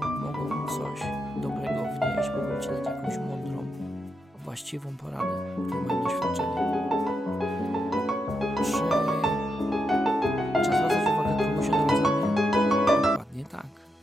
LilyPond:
<<
  \new Staff \with { instrumentName = "Upright piano" } { \time 3/4 \key fis \minor \tempo 4 = 178 d'''4 b''8 cis'''8 b''8 b''8 | gis''4. fis''8 e''8 fis''8 | eis''8 d''8 cis''8 b'8 cis''8 eis''8 | fis''2.~ |
fis''2~ fis''8 r8 | <cis'' cis'''>4. <b' b''>8 <a' a''>8 <cis'' cis'''>8 | <b' b''>8 <a' a''>8 <fis' fis''>8 <gis' gis''>8 <a' a''>8 <b' b''>8~ | <b' b''>8 <gis' gis''>4 <a' a''>8 <b' b''>8 <cis'' cis'''>8~ |
<cis'' cis'''>8 <gis' gis''>8 <b' b''>8 <cis'' cis'''>8 <d'' d'''>8 <cis'' cis'''>8 | <a' a''>4. <gis' gis''>8 <fis' fis''>8 <a' a''>8 | <gis' gis''>8 <fis' fis''>8 <eis' eis''>8 <fis' fis''>8 <gis' gis''>8 <a' a''>8~ | <a' a''>8 <gis' gis''>4 <a' a''>8 <b' b''>8 <cis'' cis'''>8~ |
<cis'' cis'''>8 <gis' gis''>8 <b' b''>8 <cis'' cis'''>8 <d'' d'''>8 <e'' e'''>8 | }
  \new Staff \with { instrumentName = "Upright piano" } { \time 3/4 \key fis \minor b,,4 <d b g'>4 <d b g'>4 | cis,4 <cis a fis'>4 <cis a fis'>4 | cis,4 <cis b gis'>4 <cis b gis'>4 | <fis a a'>4 cis4 fis,4 |
r2. | fis,4 <fis cis' a'>4 <fis cis'>4 | eis,4 <gis cis' gis'>4 <gis cis' gis'>4 | fis,4 <a cis' fis'>4 <a cis' fis'>4 |
cis,4 <a cis' fis'>4 <a cis' fis'>4 | cis,4 <gis cis' e'>4 <gis cis' e'>4 | bis,,4 <gis dis' fis'>4 <gis dis' fis'>4 | cis,4 <gis cis' e'>4 <gis cis' e'>4 |
gis,4 <gis cis' e'>4 <gis cis' e'>4 | }
>>